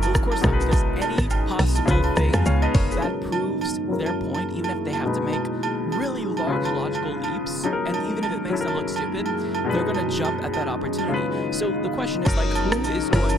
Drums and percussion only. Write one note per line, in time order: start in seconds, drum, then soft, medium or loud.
0.03 high agogo medium
0.03 shaker medium
0.15 kick medium
0.15 cross-stick medium
0.15 shaker medium
0.32 high agogo medium
0.44 kick loud
0.44 cross-stick loud
0.44 shaker medium
0.61 shaker medium
0.71 kick loud
0.71 high agogo medium
0.71 shaker medium
1.01 high agogo medium
1.01 shaker soft
1.18 kick medium
1.18 cross-stick loud
1.18 shaker medium
1.30 high agogo medium
1.30 low woodblock medium
1.30 shaker medium
1.59 cross-stick medium
1.59 open hi-hat medium
1.59 shaker soft
1.75 high agogo medium
1.75 shaker medium
1.88 kick loud
1.88 shaker medium
2.04 high agogo medium
2.17 cross-stick medium
2.17 shaker medium
2.33 cross-stick loud
2.33 high agogo medium
2.33 shaker medium
2.46 low woodblock medium
2.46 shaker medium
2.62 high agogo medium
2.75 kick loud
2.75 open hi-hat medium
2.75 shaker medium
2.91 shaker medium
3.02 high agogo medium
3.32 high agogo medium
3.61 high agogo medium
4.06 high agogo medium
4.34 high agogo medium
4.64 high agogo medium
4.93 high agogo medium
5.33 high agogo medium
5.63 high agogo medium
5.92 high agogo medium
6.37 high agogo medium
6.65 high agogo medium
6.95 high agogo medium
7.24 high agogo medium
7.64 high agogo medium
7.94 high agogo medium
8.23 high agogo medium
8.68 high agogo medium
8.96 high agogo medium
9.26 high agogo medium
9.55 high agogo medium
9.94 high agogo medium
10.25 high agogo medium
10.54 high agogo medium
10.98 high agogo medium
12.25 kick loud
12.25 crash loud
12.25 high agogo medium
12.25 shaker medium
12.55 high agogo medium
12.55 shaker medium
12.72 cross-stick loud
12.72 shaker medium
12.84 high agogo medium
12.84 shaker medium
13.13 cross-stick medium
13.13 open hi-hat medium
13.13 shaker soft
13.29 high agogo medium
13.29 shaker medium